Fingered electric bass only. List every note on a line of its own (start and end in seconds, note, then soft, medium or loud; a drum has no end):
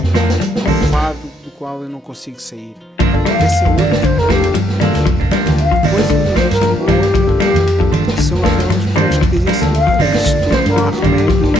0.03 0.35 F2 loud
0.41 0.75 G3 medium
0.81 0.91 D2 medium
3.01 3.23 G1 loud
3.40 3.73 F2 medium
3.78 4.12 G1 medium
4.17 4.50 F1 medium
4.55 4.90 G2 medium
4.95 5.05 D2 medium
5.07 5.29 F1 loud
5.47 5.69 D2 medium
5.85 6.07 G1 medium
6.25 6.35 F1 medium
6.51 6.73 G2 medium
6.89 7.11 G2 loud
7.15 7.37 G1 loud
7.54 7.87 F2 medium
7.91 8.26 G1 medium
8.31 8.64 F1 medium
8.69 9.04 G2 medium
9.10 9.20 D2 medium
9.23 9.45 F1 loud
9.62 9.84 D2 medium
9.99 10.22 G1 medium
10.39 10.49 F1 medium
10.52 muted fingered electric bass stroke soft
10.66 10.88 G2 medium
11.04 11.26 G2 medium
11.30 11.52 G1 loud